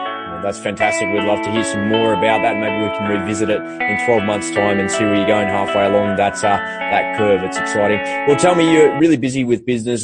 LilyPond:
\new Staff \with { instrumentName = "Clean electric guitar" } { \time 4/4 \key fis \phrygian \tempo 4 = 80 a,4 e'8 a8 cis'8 a'8 e'8 a'8 | e,4 b8 e8 g8 e'8 b8 e'8 | fis,8 a8 cis'8 fis8 a8 cis'8 e'8 cis'8 | }